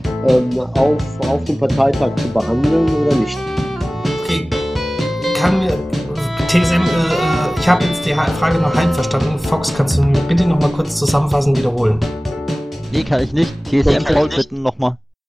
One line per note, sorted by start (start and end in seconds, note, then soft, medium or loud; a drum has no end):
0.04 0.25 A1 medium
0.04 0.49 A3 medium
0.04 0.49 C4 medium
0.04 0.49 E4 medium
0.04 0.49 A4 loud
0.04 kick loud
0.04 closed hi-hat medium
0.28 0.39 C2 loud
0.28 snare loud
0.28 closed hi-hat medium
0.51 0.62 B1 medium
0.51 closed hi-hat medium
0.64 0.74 A#1 medium
0.75 1.16 A1 loud
0.75 1.34 A3 medium
0.75 0.81 B3 medium
0.75 1.34 E4 medium
0.75 1.34 A4 loud
0.75 kick loud
0.75 snare loud
0.75 closed hi-hat medium
0.81 1.37 C4 medium
0.99 kick loud
0.99 closed hi-hat medium
1.22 1.43 E2 loud
1.22 snare loud
1.22 closed hi-hat loud
1.46 1.67 A2 loud
1.46 closed hi-hat medium
1.69 1.90 A1 loud
1.69 kick loud
1.69 snare loud
1.69 closed hi-hat medium
1.93 2.14 A1 medium
1.93 2.37 A3 medium
1.93 2.37 C4 medium
1.93 2.37 E4 medium
1.93 2.37 A4 loud
1.93 kick loud
1.93 closed hi-hat medium
2.16 2.37 G1 loud
2.16 snare loud
2.16 closed hi-hat medium
2.40 2.61 D#2 medium
2.40 3.38 F#4 medium
2.40 closed hi-hat medium
2.64 2.84 D2 medium
2.64 3.22 A3 medium
2.64 3.22 D4 medium
2.64 3.22 F#4 medium
2.64 3.23 A4 medium
2.64 kick loud
2.64 snare loud
2.64 closed hi-hat medium
2.88 3.08 A1 medium
2.88 kick loud
2.88 closed hi-hat medium
3.11 3.41 C2 medium
3.11 snare loud
3.11 closed hi-hat loud
3.34 3.78 G4 loud
3.34 closed hi-hat medium
3.46 3.56 D2 medium
3.46 snare soft
3.57 3.88 B1 loud
3.57 kick loud
3.57 snare loud
3.57 closed hi-hat medium
3.76 3.84 F4 medium
3.81 4.25 A3 medium
3.81 4.25 D4 medium
3.81 4.25 F#4 medium
3.81 4.05 F#4 medium
3.81 3.87 G4 medium
3.81 kick loud
3.81 closed hi-hat medium
3.88 4.28 A4 medium
3.93 4.03 A1 loud
4.04 4.15 C2 loud
4.04 4.27 A4 loud
4.04 snare loud
4.04 closed hi-hat loud
4.28 4.38 E2 medium
4.28 4.39 A4 medium
4.28 closed hi-hat medium
4.39 4.50 D#2 loud
4.51 4.92 D2 loud
4.51 5.10 A3 medium
4.51 5.10 D4 medium
4.51 5.10 F#4 medium
4.51 4.74 A4 loud
4.51 5.10 C5 loud
4.51 kick loud
4.51 snare loud
4.51 closed hi-hat medium
4.75 4.97 B4 loud
4.75 kick medium
4.75 closed hi-hat medium
4.98 5.19 A1 loud
4.98 5.22 C5 loud
4.98 snare loud
4.98 closed hi-hat loud
5.22 5.47 D3 loud
5.22 5.67 C5 loud
5.22 closed hi-hat medium
5.34 snare soft
5.45 5.66 D2 loud
5.45 kick loud
5.45 snare loud
5.45 closed hi-hat medium
5.69 5.90 D2 medium
5.69 6.13 A3 medium
5.69 6.13 D4 medium
5.69 6.13 F#4 medium
5.69 6.13 C5 medium
5.69 kick loud
5.69 closed hi-hat medium
5.92 6.13 C2 loud
5.92 snare loud
5.92 closed hi-hat loud
6.15 6.36 A#1 medium
6.15 7.06 E4 loud
6.15 closed hi-hat medium
6.39 6.60 A1 loud
6.39 6.97 A3 medium
6.39 6.98 C4 medium
6.39 6.98 E4 medium
6.39 6.98 A4 medium
6.39 kick loud
6.39 snare loud
6.39 closed hi-hat medium
6.63 6.84 E2 medium
6.63 kick loud
6.63 closed hi-hat medium
6.86 7.17 C2 loud
6.86 snare loud
6.86 closed hi-hat loud
7.10 7.58 F#4 loud
7.10 closed hi-hat medium
7.21 7.32 D2 medium
7.21 snare soft
7.33 7.54 B1 loud
7.33 kick loud
7.33 snare loud
7.33 closed hi-hat medium
7.56 7.77 A1 medium
7.56 8.00 A3 medium
7.56 8.00 C4 medium
7.56 7.79 E4 loud
7.56 8.01 E4 medium
7.56 8.01 A4 medium
7.56 kick loud
7.56 closed hi-hat medium
7.80 7.91 C2 loud
7.80 8.23 D4 medium
7.80 snare loud
7.80 closed hi-hat loud
8.03 8.14 B1 loud
8.03 closed hi-hat medium
8.15 8.25 A#1 medium
8.26 8.68 A1 loud
8.26 8.85 A3 medium
8.26 9.63 C4 loud
8.26 8.85 C4 medium
8.26 8.85 E4 medium
8.26 8.86 A4 medium
8.26 kick loud
8.26 snare loud
8.26 closed hi-hat medium
8.51 kick medium
8.51 closed hi-hat medium
8.74 8.94 E2 loud
8.74 snare loud
8.74 closed hi-hat loud
8.98 9.18 A2 loud
8.98 closed hi-hat medium
9.10 snare soft
9.20 9.31 A1 loud
9.20 kick loud
9.20 snare loud
9.20 closed hi-hat medium
9.33 9.43 A1 medium
9.44 9.88 A3 medium
9.44 9.88 C4 medium
9.44 9.88 E4 medium
9.44 9.88 A4 loud
9.44 kick loud
9.44 closed hi-hat medium
9.56 9.66 G1 medium
9.68 snare medium
9.79 9.90 A1 medium
9.79 high tom medium
9.91 10.01 E2 medium
9.91 mid tom loud
10.03 10.13 D#2 loud
10.03 floor tom loud
10.14 10.35 D2 medium
10.14 10.29 D4 medium
10.14 10.29 F#4 medium
10.14 10.29 A4 loud
10.14 kick loud
10.14 snare loud
10.14 closed hi-hat medium
10.38 10.96 D4 medium
10.38 10.96 F#4 medium
10.38 10.97 A4 medium
10.38 kick medium
10.38 closed hi-hat medium
10.50 10.60 D2 medium
10.61 10.81 D3 loud
10.61 snare loud
10.61 closed hi-hat loud
10.84 11.05 A1 medium
10.84 closed hi-hat medium
11.07 11.28 C2 loud
11.07 kick medium
11.07 snare loud
11.07 closed hi-hat medium
11.31 11.62 B1 medium
11.31 kick loud
11.31 closed hi-hat medium
11.55 snare loud
11.55 closed hi-hat loud
11.78 11.88 C2 medium
11.78 closed hi-hat medium
11.90 12.00 D#2 medium
12.01 12.22 D2 medium
12.01 12.16 D4 medium
12.01 12.16 F#4 medium
12.01 12.16 A4 loud
12.01 kick loud
12.01 snare loud
12.01 closed hi-hat medium
12.25 12.83 D4 medium
12.25 12.83 F#4 medium
12.25 12.31 G#4 medium
12.25 kick medium
12.25 closed hi-hat medium
12.32 12.87 A4 loud
12.37 12.47 D2 loud
12.48 12.73 D3 loud
12.48 snare loud
12.48 closed hi-hat loud
12.72 12.92 A1 medium
12.72 closed hi-hat medium
12.83 snare soft
12.83 closed hi-hat soft
12.94 13.16 C2 medium
12.94 kick loud
12.94 snare loud
12.94 closed hi-hat medium
13.19 13.39 D2 medium
13.19 kick loud
13.19 closed hi-hat medium
13.42 13.63 A1 medium
13.42 snare loud
13.42 closed hi-hat medium
13.65 13.86 D3 loud
13.65 closed hi-hat medium
13.89 14.02 D2 medium
13.89 14.03 D4 medium
13.89 14.03 F#4 medium
13.89 14.03 A4 medium
13.89 kick medium
13.89 snare medium
14.12 14.34 D2 medium
14.12 14.34 D4 medium
14.12 14.34 F#4 medium
14.12 14.34 A4 medium
14.12 kick loud
14.12 crash medium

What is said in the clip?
ähm, auf, auf dem Parteitag zu behandeln oder nicht? Okay, kann mir TSM, äh, äh, ich habe jetzt die Frage nur halb verstanden. Fox, kannst du mir bitte noch mal kurz zusammenfassen wiederholen? Nee, kann ich nicht. TSM Paul bitte nochmal.